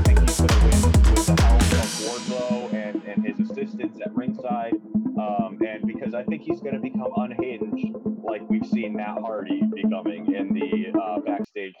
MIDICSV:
0, 0, Header, 1, 4, 480
1, 0, Start_track
1, 0, Key_signature, 0, "minor"
1, 0, Tempo, 444444
1, 59, Time_signature, 4, 2, 24, 8
1, 12361, End_track
2, 0, Start_track
2, 0, Title_t, "Synth arpeggio sound"
2, 0, Program_c, 0, 84
2, 58, Note_on_c, 0, 56, 84
2, 158, Note_off_c, 0, 56, 0
2, 297, Note_on_c, 0, 64, 101
2, 338, Note_off_c, 0, 64, 0
2, 537, Note_on_c, 0, 56, 83
2, 637, Note_off_c, 0, 56, 0
2, 658, Note_on_c, 0, 59, 74
2, 758, Note_off_c, 0, 59, 0
2, 778, Note_on_c, 0, 56, 76
2, 878, Note_off_c, 0, 56, 0
2, 898, Note_on_c, 0, 71, 75
2, 939, Note_off_c, 0, 71, 0
2, 1018, Note_on_c, 0, 56, 83
2, 1118, Note_off_c, 0, 56, 0
2, 1259, Note_on_c, 0, 64, 105
2, 1299, Note_off_c, 0, 64, 0
2, 1498, Note_on_c, 0, 56, 85
2, 1598, Note_off_c, 0, 56, 0
2, 1618, Note_on_c, 0, 59, 78
2, 1718, Note_off_c, 0, 59, 0
2, 1737, Note_on_c, 0, 56, 78
2, 1837, Note_off_c, 0, 56, 0
2, 1857, Note_on_c, 0, 71, 78
2, 1898, Note_off_c, 0, 71, 0
2, 1978, Note_on_c, 0, 57, 81
2, 2078, Note_off_c, 0, 57, 0
2, 2217, Note_on_c, 0, 64, 98
2, 2258, Note_off_c, 0, 64, 0
2, 2457, Note_on_c, 0, 57, 81
2, 2557, Note_off_c, 0, 57, 0
2, 2579, Note_on_c, 0, 60, 72
2, 2678, Note_off_c, 0, 60, 0
2, 2699, Note_on_c, 0, 57, 72
2, 2798, Note_off_c, 0, 57, 0
2, 2820, Note_on_c, 0, 72, 72
2, 2860, Note_off_c, 0, 72, 0
2, 2939, Note_on_c, 0, 57, 78
2, 3038, Note_off_c, 0, 57, 0
2, 3180, Note_on_c, 0, 64, 100
2, 3219, Note_off_c, 0, 64, 0
2, 3421, Note_on_c, 0, 57, 81
2, 3519, Note_off_c, 0, 57, 0
2, 3540, Note_on_c, 0, 60, 74
2, 3639, Note_off_c, 0, 60, 0
2, 3660, Note_on_c, 0, 57, 71
2, 3759, Note_off_c, 0, 57, 0
2, 3780, Note_on_c, 0, 72, 75
2, 3819, Note_off_c, 0, 72, 0
2, 3900, Note_on_c, 0, 57, 77
2, 3999, Note_off_c, 0, 57, 0
2, 4140, Note_on_c, 0, 64, 95
2, 4179, Note_off_c, 0, 64, 0
2, 4381, Note_on_c, 0, 57, 81
2, 4479, Note_off_c, 0, 57, 0
2, 4500, Note_on_c, 0, 60, 74
2, 4599, Note_off_c, 0, 60, 0
2, 4619, Note_on_c, 0, 57, 71
2, 4718, Note_off_c, 0, 57, 0
2, 4739, Note_on_c, 0, 72, 72
2, 4779, Note_off_c, 0, 72, 0
2, 4859, Note_on_c, 0, 57, 80
2, 4958, Note_off_c, 0, 57, 0
2, 5098, Note_on_c, 0, 64, 100
2, 5138, Note_off_c, 0, 64, 0
2, 5338, Note_on_c, 0, 57, 82
2, 5438, Note_off_c, 0, 57, 0
2, 5458, Note_on_c, 0, 60, 76
2, 5558, Note_off_c, 0, 60, 0
2, 5577, Note_on_c, 0, 57, 72
2, 5678, Note_off_c, 0, 57, 0
2, 5696, Note_on_c, 0, 72, 76
2, 5737, Note_off_c, 0, 72, 0
2, 5818, Note_on_c, 0, 57, 82
2, 5918, Note_off_c, 0, 57, 0
2, 6057, Note_on_c, 0, 65, 96
2, 6098, Note_off_c, 0, 65, 0
2, 6298, Note_on_c, 0, 57, 80
2, 6398, Note_off_c, 0, 57, 0
2, 6418, Note_on_c, 0, 60, 72
2, 6518, Note_off_c, 0, 60, 0
2, 6538, Note_on_c, 0, 57, 72
2, 6638, Note_off_c, 0, 57, 0
2, 6659, Note_on_c, 0, 72, 70
2, 6699, Note_off_c, 0, 72, 0
2, 6778, Note_on_c, 0, 57, 82
2, 6878, Note_off_c, 0, 57, 0
2, 7019, Note_on_c, 0, 65, 99
2, 7059, Note_off_c, 0, 65, 0
2, 7258, Note_on_c, 0, 57, 83
2, 7358, Note_off_c, 0, 57, 0
2, 7378, Note_on_c, 0, 60, 73
2, 7478, Note_off_c, 0, 60, 0
2, 7499, Note_on_c, 0, 57, 72
2, 7598, Note_off_c, 0, 57, 0
2, 7619, Note_on_c, 0, 72, 76
2, 7659, Note_off_c, 0, 72, 0
2, 7738, Note_on_c, 0, 57, 80
2, 7838, Note_off_c, 0, 57, 0
2, 7979, Note_on_c, 0, 65, 97
2, 8019, Note_off_c, 0, 65, 0
2, 8220, Note_on_c, 0, 57, 78
2, 8319, Note_off_c, 0, 57, 0
2, 8340, Note_on_c, 0, 60, 72
2, 8439, Note_off_c, 0, 60, 0
2, 8459, Note_on_c, 0, 57, 73
2, 8558, Note_off_c, 0, 57, 0
2, 8580, Note_on_c, 0, 72, 70
2, 8619, Note_off_c, 0, 72, 0
2, 8700, Note_on_c, 0, 57, 79
2, 8799, Note_off_c, 0, 57, 0
2, 8940, Note_on_c, 0, 65, 98
2, 8979, Note_off_c, 0, 65, 0
2, 9179, Note_on_c, 0, 57, 80
2, 9278, Note_off_c, 0, 57, 0
2, 9300, Note_on_c, 0, 60, 74
2, 9399, Note_off_c, 0, 60, 0
2, 9420, Note_on_c, 0, 57, 71
2, 9519, Note_off_c, 0, 57, 0
2, 9540, Note_on_c, 0, 72, 72
2, 9579, Note_off_c, 0, 72, 0
2, 9660, Note_on_c, 0, 57, 78
2, 9759, Note_off_c, 0, 57, 0
2, 9900, Note_on_c, 0, 64, 97
2, 9939, Note_off_c, 0, 64, 0
2, 10141, Note_on_c, 0, 62, 80
2, 10180, Note_off_c, 0, 62, 0
2, 10260, Note_on_c, 0, 62, 73
2, 10359, Note_off_c, 0, 62, 0
2, 10380, Note_on_c, 0, 57, 75
2, 10479, Note_off_c, 0, 57, 0
2, 10500, Note_on_c, 0, 69, 73
2, 10539, Note_off_c, 0, 69, 0
2, 10620, Note_on_c, 0, 57, 81
2, 10719, Note_off_c, 0, 57, 0
2, 10861, Note_on_c, 0, 64, 98
2, 10900, Note_off_c, 0, 64, 0
2, 11101, Note_on_c, 0, 62, 79
2, 11140, Note_off_c, 0, 62, 0
2, 11220, Note_on_c, 0, 62, 73
2, 11319, Note_off_c, 0, 62, 0
2, 11340, Note_on_c, 0, 57, 74
2, 11439, Note_off_c, 0, 57, 0
2, 11461, Note_on_c, 0, 69, 75
2, 11500, Note_off_c, 0, 69, 0
2, 11579, Note_on_c, 0, 57, 81
2, 11678, Note_off_c, 0, 57, 0
2, 11819, Note_on_c, 0, 64, 94
2, 11859, Note_off_c, 0, 64, 0
2, 12060, Note_on_c, 0, 62, 80
2, 12099, Note_off_c, 0, 62, 0
2, 12179, Note_on_c, 0, 62, 73
2, 12278, Note_off_c, 0, 62, 0
2, 12300, Note_on_c, 0, 57, 71
2, 12361, Note_off_c, 0, 57, 0
2, 12361, End_track
3, 0, Start_track
3, 0, Title_t, "Analog synth bass"
3, 0, Program_c, 1, 38
3, 178, Note_on_c, 1, 40, 79
3, 257, Note_off_c, 1, 40, 0
3, 417, Note_on_c, 1, 40, 82
3, 497, Note_off_c, 1, 40, 0
3, 659, Note_on_c, 1, 40, 78
3, 738, Note_off_c, 1, 40, 0
3, 779, Note_on_c, 1, 40, 97
3, 858, Note_off_c, 1, 40, 0
3, 900, Note_on_c, 1, 40, 84
3, 978, Note_off_c, 1, 40, 0
3, 1139, Note_on_c, 1, 40, 80
3, 1218, Note_off_c, 1, 40, 0
3, 1379, Note_on_c, 1, 40, 87
3, 1458, Note_off_c, 1, 40, 0
3, 1738, Note_on_c, 1, 40, 96
3, 1818, Note_off_c, 1, 40, 0
3, 1858, Note_on_c, 1, 40, 85
3, 1938, Note_off_c, 1, 40, 0
3, 12361, End_track
4, 0, Start_track
4, 0, Title_t, "Drums"
4, 58, Note_on_c, 9, 36, 115
4, 59, Note_on_c, 9, 42, 95
4, 166, Note_off_c, 9, 36, 0
4, 167, Note_off_c, 9, 42, 0
4, 179, Note_on_c, 9, 37, 58
4, 179, Note_on_c, 9, 42, 40
4, 287, Note_off_c, 9, 37, 0
4, 287, Note_off_c, 9, 42, 0
4, 299, Note_on_c, 9, 46, 100
4, 407, Note_off_c, 9, 46, 0
4, 419, Note_on_c, 9, 42, 42
4, 527, Note_off_c, 9, 42, 0
4, 538, Note_on_c, 9, 36, 114
4, 539, Note_on_c, 9, 39, 116
4, 539, Note_on_c, 9, 42, 97
4, 646, Note_off_c, 9, 36, 0
4, 647, Note_off_c, 9, 39, 0
4, 647, Note_off_c, 9, 42, 0
4, 658, Note_on_c, 9, 42, 42
4, 766, Note_off_c, 9, 42, 0
4, 779, Note_on_c, 9, 46, 100
4, 887, Note_off_c, 9, 46, 0
4, 899, Note_on_c, 9, 42, 41
4, 1007, Note_off_c, 9, 42, 0
4, 1018, Note_on_c, 9, 36, 116
4, 1018, Note_on_c, 9, 42, 96
4, 1126, Note_off_c, 9, 36, 0
4, 1126, Note_off_c, 9, 42, 0
4, 1138, Note_on_c, 9, 39, 37
4, 1138, Note_on_c, 9, 42, 42
4, 1246, Note_off_c, 9, 39, 0
4, 1246, Note_off_c, 9, 42, 0
4, 1257, Note_on_c, 9, 46, 105
4, 1365, Note_off_c, 9, 46, 0
4, 1377, Note_on_c, 9, 42, 43
4, 1485, Note_off_c, 9, 42, 0
4, 1497, Note_on_c, 9, 39, 115
4, 1497, Note_on_c, 9, 42, 99
4, 1498, Note_on_c, 9, 36, 121
4, 1605, Note_off_c, 9, 39, 0
4, 1605, Note_off_c, 9, 42, 0
4, 1606, Note_off_c, 9, 36, 0
4, 1617, Note_on_c, 9, 42, 42
4, 1725, Note_off_c, 9, 42, 0
4, 1736, Note_on_c, 9, 38, 64
4, 1736, Note_on_c, 9, 46, 105
4, 1844, Note_off_c, 9, 38, 0
4, 1844, Note_off_c, 9, 46, 0
4, 1857, Note_on_c, 9, 38, 73
4, 1857, Note_on_c, 9, 42, 42
4, 1965, Note_off_c, 9, 38, 0
4, 1965, Note_off_c, 9, 42, 0
4, 1977, Note_on_c, 9, 49, 80
4, 2085, Note_off_c, 9, 49, 0
4, 12361, End_track
0, 0, End_of_file